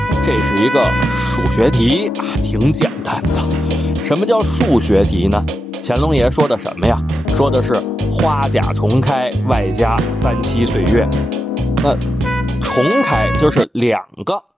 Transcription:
Already playing: tine electric piano B4, muted trumpet B4
0.09 fretless electric bass C#2, tine electric piano G#3 C#4 D#4, kick, closed hi-hat
0.14 tine electric piano E4 C#5, muted trumpet B4
0.37 snare, closed hi-hat
0.57 closed hi-hat
0.82 fretless electric bass B1, closed hi-hat
1.02 snare, clap, closed hi-hat
1.26 closed hi-hat
1.46 kick, closed hi-hat
1.73 closed hi-hat
1.90 tine electric piano G#3 C#4 D#4 E4 C#5, closed hi-hat
2.15 closed hi-hat
2.35 fretless electric bass G#1, kick, closed hi-hat
2.61 closed hi-hat
2.82 snare, clap, closed hi-hat
3.06 closed hi-hat
3.22 fretless electric bass D#2, tine electric piano G3 C#4 D#4, kick
3.27 tine electric piano E4 A#4, open hi-hat
3.51 snare, closed hi-hat
3.71 closed hi-hat
3.95 snare, closed hi-hat
4.16 closed hi-hat
4.40 fretless electric bass D#2, closed hi-hat
4.61 snare, clap, closed hi-hat
4.84 closed hi-hat
5.04 kick, closed hi-hat
5.32 closed hi-hat
5.48 closed hi-hat
5.73 closed hi-hat
5.96 fretless electric bass C#2, closed hi-hat
6.18 kick, closed hi-hat
6.40 snare, clap, closed hi-hat
6.65 closed hi-hat
6.83 fretless electric bass D#2, kick, closed hi-hat
7.09 snare, closed hi-hat
7.25 tine electric piano G#3 B3 D#4, kick
7.29 fretless electric bass G#1, tine electric piano F#4 A#4, closed hi-hat
7.54 closed hi-hat
7.74 closed hi-hat
7.99 fretless electric bass G#1, closed hi-hat
8.19 snare, clap, closed hi-hat
8.43 closed hi-hat
8.62 kick, closed hi-hat
8.90 closed hi-hat
9.06 closed hi-hat
9.32 fretless electric bass G#2, closed hi-hat
9.52 fretless electric bass G#1, clean electric guitar D#4 F#4, kick, closed hi-hat
9.78 fretless electric bass A#1, clean electric guitar G#4, closed hi-hat
9.96 fretless electric bass G#1, tine electric piano G#3 B3 E4 F#4 B4, snare, clap, closed hi-hat
10.03 tine electric piano C4
10.22 fretless electric bass B1, clean electric guitar G#4 C5, kick, closed hi-hat
10.43 fretless electric bass F#1, clean electric guitar E4 G#4, closed hi-hat
10.67 fretless electric bass G#1, clean electric guitar C4 E4, snare, closed hi-hat
10.83 tine electric piano G#3 B3 C#4, kick
10.87 fretless electric bass C#2, tine electric piano E4 B4, closed hi-hat
11.12 snare, closed hi-hat
11.32 closed hi-hat
11.57 fretless electric bass B1, closed hi-hat
11.77 snare, clap, closed hi-hat
12.01 closed hi-hat
12.21 muted trumpet B4, kick, closed hi-hat
12.48 closed hi-hat
12.65 closed hi-hat
12.69 muted trumpet C#5
12.90 closed hi-hat
13.13 fretless electric bass A#1, closed hi-hat
13.35 kick, closed hi-hat
13.57 muted trumpet E5, snare, clap, closed hi-hat

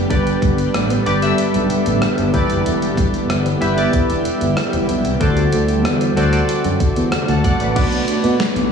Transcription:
Already playing: ambient pad D3 G3 B3 G4, synth keys D4 G4 B4 D5
0.10 fretless electric bass G1, synth keys G2 D4 G4 B4 D5, ambient pad A4, kick, closed hi-hat
0.27 closed hi-hat
0.42 fretless electric bass G1, kick, closed hi-hat
0.58 closed hi-hat
0.74 fretless electric bass A1, cross-stick, closed hi-hat
0.90 closed hi-hat
1.06 fretless electric bass G1, synth keys D4 G4 B4 D5, closed hi-hat
1.22 synth keys D4 G4 B4 E5, closed hi-hat
1.38 closed hi-hat
1.54 fretless electric bass B1, closed hi-hat
1.70 closed hi-hat
1.86 fretless electric bass A1, closed hi-hat
2.02 cross-stick, closed hi-hat
2.18 fretless electric bass G1, closed hi-hat
2.34 fretless electric bass E1, synth keys E3 E4 G4 B4 D5, ambient pad E4, kick, closed hi-hat
2.50 fretless electric bass F#1, closed hi-hat
2.66 fretless electric bass E1, closed hi-hat
2.82 closed hi-hat
2.97 fretless electric bass E1, kick, closed hi-hat
3.14 closed hi-hat
3.30 fretless electric bass G1, cross-stick, closed hi-hat
3.46 closed hi-hat
3.61 fretless electric bass G1, synth keys E4 G4 B4 E5, closed hi-hat
3.76 synth keys E4 G4 B4 D5, closed hi-hat
3.93 kick, closed hi-hat
4.09 fretless electric bass E1, closed hi-hat
4.25 closed hi-hat
4.41 fretless electric bass G1, closed hi-hat
4.57 cross-stick, closed hi-hat
4.73 fretless electric bass E1, closed hi-hat
4.89 fretless electric bass B1, closed hi-hat
5.05 fretless electric bass C2, closed hi-hat
5.20 fretless electric bass D2, ambient pad C3 F#3 A3 D4 F#4, synth keys D3 F#4 A4 C5 D5, kick, closed hi-hat
5.37 closed hi-hat
5.53 fretless electric bass D2, closed hi-hat
5.68 closed hi-hat
5.85 fretless electric bass E2, cross-stick, closed hi-hat
6.01 closed hi-hat
6.17 fretless electric bass D2, synth keys F#4 A4 C5 D5, closed hi-hat
6.32 synth keys F#4 A4 C5 D5, closed hi-hat
6.49 closed hi-hat
6.64 fretless electric bass F#2, closed hi-hat
6.80 kick, closed hi-hat
6.96 fretless electric bass E2, closed hi-hat
7.12 cross-stick, closed hi-hat
7.28 fretless electric bass D2, synth keys F#5 A5, closed hi-hat
7.44 fretless electric bass G1, synth keys D5 F#5, kick, closed hi-hat
7.60 fretless electric bass A1, synth keys B4 D5, closed hi-hat
7.76 fretless electric bass B1, synth keys B2 D4 F#4 B4 D5, ambient pad B2 D3 D4 F#4, kick, closed hi-hat, crash
7.92 closed hi-hat
8.08 closed hi-hat
8.24 fretless electric bass B2, closed hi-hat
8.40 snare, closed hi-hat
8.56 fretless electric bass B1, closed hi-hat

